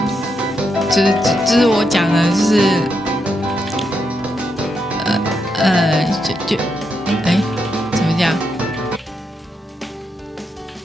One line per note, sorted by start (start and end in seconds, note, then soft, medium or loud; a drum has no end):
0.00 0.19 C3 loud
0.00 0.54 C3 medium
0.00 0.19 G3 soft
0.00 0.19 B3 medium
0.00 0.19 E4 medium
0.00 0.20 E4 medium
0.00 0.27 A4 medium
0.00 0.22 B4 medium
0.00 0.21 C5 medium
0.00 0.41 D5 medium
0.00 0.22 G5 medium
0.00 0.79 G5 medium
0.00 0.33 A5 loud
0.00 0.76 B5 loud
0.08 pandeiro soft
0.21 0.68 G3 medium
0.21 0.68 B3 medium
0.21 0.37 E4 soft
0.21 0.69 E4 medium
0.21 0.38 B4 medium
0.21 0.37 C5 medium
0.21 0.38 G5 medium
0.21 pandeiro medium
0.38 0.54 C3 medium
0.38 0.48 E4 medium
0.38 0.49 B4 medium
0.38 0.48 C5 medium
0.38 0.49 G5 medium
0.38 pandeiro medium
0.58 1.21 G2 medium
0.58 1.00 G3 medium
0.58 pandeiro medium
0.74 1.19 G3 medium
0.74 1.20 B3 medium
0.74 1.20 E4 medium
0.74 0.88 B4 soft
0.74 0.87 C5 soft
0.74 1.12 E5 medium
0.74 0.89 G5 medium
0.74 pandeiro soft
0.88 1.05 E4 medium
0.88 1.04 B4 medium
0.88 1.05 C5 medium
0.88 1.54 F#5 loud
0.88 1.03 G5 medium
0.88 pandeiro medium
1.04 1.23 G3 medium
1.04 1.22 B4 soft
1.04 1.22 C5 soft
1.04 1.32 D#5 medium
1.04 1.21 G5 soft
1.04 pandeiro medium
1.24 1.88 B2 medium
1.24 1.73 B2 medium
1.24 1.68 G3 medium
1.24 1.70 D4 medium
1.24 1.68 D4 medium
1.24 1.68 F4 medium
1.24 1.71 G4 medium
1.24 1.71 B4 medium
1.24 1.99 E5 loud
1.24 1.71 F5 medium
1.24 pandeiro medium
1.38 3.43 B4 medium
1.43 pandeiro soft
1.48 3.84 G4 medium
1.57 2.10 D4 medium
1.57 pandeiro medium
1.71 1.88 D3 medium
1.71 1.82 D4 medium
1.71 1.99 E4 medium
1.71 1.82 G4 medium
1.71 1.82 B4 medium
1.71 1.82 F5 medium
1.71 pandeiro medium
1.91 2.55 B2 medium
1.91 2.34 D3 medium
1.91 2.20 G3 medium
1.91 2.20 D4 medium
1.91 2.20 F4 medium
1.91 4.45 F4 medium
1.91 pandeiro medium
2.09 4.90 D4 medium
2.09 2.22 G4 soft
2.09 2.23 B4 soft
2.09 2.24 F5 soft
2.09 pandeiro soft
2.22 2.52 G3 medium
2.22 2.39 D4 medium
2.22 2.52 D4 medium
2.22 2.52 F4 medium
2.22 2.39 G4 medium
2.22 2.38 B4 medium
2.22 2.37 F5 medium
2.22 pandeiro medium
2.38 2.57 G3 medium
2.38 2.56 G4 soft
2.38 2.55 B4 soft
2.38 2.55 F5 soft
2.38 pandeiro medium
2.57 3.21 C3 medium
2.57 2.86 C3 loud
2.57 2.86 G3 medium
2.57 2.86 B3 medium
2.57 2.88 E4 medium
2.57 2.86 E4 medium
2.57 2.90 B4 medium
2.57 2.89 C5 medium
2.57 2.91 G5 medium
2.57 pandeiro medium
2.76 pandeiro soft
2.89 3.36 G3 medium
2.89 3.36 B3 medium
2.89 3.04 E4 soft
2.89 3.36 E4 medium
2.89 3.05 B4 medium
2.89 3.05 C5 medium
2.89 3.06 G5 medium
2.89 pandeiro medium
3.05 3.21 C3 medium
3.05 3.16 E4 medium
3.05 3.16 B4 medium
3.05 3.16 C5 medium
3.05 3.17 G5 medium
3.05 pandeiro medium
3.24 3.89 G2 medium
3.24 3.67 G3 medium
3.24 pandeiro medium
3.42 3.87 G3 medium
3.42 3.87 B3 medium
3.42 3.88 E4 medium
3.42 3.56 B4 soft
3.42 3.56 C5 soft
3.42 3.57 G5 medium
3.42 pandeiro soft
3.56 3.73 E4 medium
3.56 3.72 B4 medium
3.56 3.73 C5 medium
3.56 3.71 G5 medium
3.56 pandeiro medium
3.72 3.91 C3 medium
3.72 3.89 B4 soft
3.72 3.90 C5 soft
3.72 3.89 G5 soft
3.72 pandeiro medium
3.91 4.39 B2 loud
3.91 4.55 B2 medium
3.91 4.53 G3 medium
3.91 4.37 D4 medium
3.91 4.53 D4 medium
3.91 4.37 G4 medium
3.91 4.38 B4 medium
3.91 4.39 F#5 medium
3.91 pandeiro medium
4.10 pandeiro soft
4.24 pandeiro medium
4.38 4.54 D3 medium
4.38 4.49 D4 medium
4.38 4.49 G4 medium
4.38 4.50 B4 medium
4.38 4.50 F#5 medium
4.38 pandeiro medium
4.58 5.22 B2 medium
4.58 5.01 D3 medium
4.58 4.78 G3 medium
4.58 4.78 D4 medium
4.58 4.79 F#4 medium
4.58 pandeiro medium
4.76 4.90 G4 soft
4.76 4.90 B4 soft
4.76 4.91 F#5 medium
4.76 pandeiro soft
4.90 5.19 G3 medium
4.90 5.06 D4 medium
4.90 5.20 D4 medium
4.90 5.20 F#4 medium
4.90 5.07 G4 medium
4.90 5.06 B4 medium
4.90 5.04 F#5 medium
4.90 pandeiro medium
5.05 5.24 G#2 medium
5.05 5.23 G4 soft
5.05 5.23 B4 soft
5.05 5.51 B4 medium
5.05 5.23 F#5 medium
5.05 pandeiro medium
5.24 5.53 A2 loud
5.24 5.89 A2 medium
5.24 5.45 G3 medium
5.24 5.45 C4 medium
5.24 5.45 E4 medium
5.24 5.56 G4 medium
5.24 7.46 A4 medium
5.24 5.57 C5 medium
5.24 5.57 E5 medium
5.24 5.58 A5 medium
5.24 pandeiro medium
5.43 7.42 C5 medium
5.43 pandeiro soft
5.57 6.03 G3 medium
5.57 6.03 C4 medium
5.57 6.03 E4 medium
5.57 5.72 G4 medium
5.57 5.72 C5 medium
5.57 5.72 E5 medium
5.57 7.32 E5 medium
5.57 5.73 A5 medium
5.57 pandeiro medium
5.72 5.88 A2 medium
5.72 5.83 G4 medium
5.72 5.83 C5 medium
5.72 5.84 E5 medium
5.72 7.36 F#5 medium
5.72 5.84 A5 medium
5.72 pandeiro medium
5.91 6.55 E3 medium
5.91 6.35 E3 medium
5.91 pandeiro medium
6.09 6.54 G3 medium
6.09 6.54 C4 medium
6.09 6.54 E4 medium
6.09 6.23 C5 soft
6.09 6.24 E5 soft
6.09 6.25 A5 soft
6.09 pandeiro soft
6.24 6.40 G4 medium
6.24 6.41 C5 medium
6.24 6.40 E5 medium
6.24 6.38 A5 medium
6.24 pandeiro medium
6.39 6.59 E3 medium
6.39 6.58 C5 soft
6.39 6.57 E5 soft
6.39 6.56 A5 medium
6.39 pandeiro medium
6.58 7.22 D3 medium
6.58 7.09 D3 loud
6.58 6.78 A3 medium
6.58 6.79 C4 medium
6.58 7.05 F#4 medium
6.58 6.79 F#4 medium
6.58 7.06 A4 medium
6.58 7.06 C5 medium
6.58 7.06 D5 medium
6.58 pandeiro medium
6.76 pandeiro soft
6.91 7.12 A3 medium
6.91 7.12 C4 medium
6.91 7.12 F#4 medium
6.91 pandeiro medium
7.06 7.22 A2 loud
7.06 7.17 F#4 medium
7.06 7.17 A4 medium
7.06 7.17 C5 medium
7.06 7.17 D5 medium
7.06 pandeiro medium
7.25 7.68 A2 medium
7.25 7.90 A2 medium
7.25 7.54 A3 medium
7.25 7.54 C4 medium
7.25 7.55 F#4 medium
7.25 pandeiro medium
7.42 7.57 A4 soft
7.42 7.58 C5 soft
7.42 7.58 D5 soft
7.42 pandeiro soft
7.57 7.87 A3 medium
7.57 7.87 C4 medium
7.57 7.74 F#4 medium
7.57 7.87 F#4 medium
7.57 7.74 A4 medium
7.57 7.73 C5 medium
7.57 7.72 D5 medium
7.57 pandeiro medium
7.73 7.88 A2 medium
7.73 7.91 A4 soft
7.73 7.91 C5 soft
7.73 7.90 D5 medium
7.73 pandeiro medium
7.92 8.21 A2 loud
7.92 8.57 D3 medium
7.92 8.13 A3 medium
7.92 8.13 C4 medium
7.92 8.24 F#4 medium
7.92 8.13 F#4 medium
7.92 8.25 A4 medium
7.92 8.25 C5 medium
7.92 8.26 D5 medium
7.92 pandeiro medium
8.10 pandeiro soft
8.25 8.56 C3 medium
8.25 8.57 A3 medium
8.25 8.57 C4 medium
8.25 8.39 F#4 medium
8.25 8.57 F#4 medium
8.25 8.39 A4 medium
8.25 8.40 C5 medium
8.25 8.40 D5 medium
8.25 pandeiro medium
8.40 8.51 F#4 medium
8.40 8.51 A4 medium
8.40 8.51 C5 medium
8.40 8.51 D5 medium
8.40 pandeiro medium
8.59 8.96 A2 medium
8.59 8.90 B2 medium
8.59 8.96 A4 medium
8.59 pandeiro medium
8.76 8.96 A3 medium
8.76 8.96 C4 medium
8.76 8.96 F#4 medium
8.76 8.91 A4 soft
8.76 8.91 C5 soft
8.76 8.92 D5 medium
8.76 pandeiro soft
8.91 8.96 A2 medium
8.91 8.96 F#4 medium
8.91 8.96 A4 medium
8.91 8.96 B4 medium
8.91 8.96 C5 medium
8.91 pandeiro medium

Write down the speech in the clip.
就是就是我讲的，就是呃，就就，哎，怎么讲？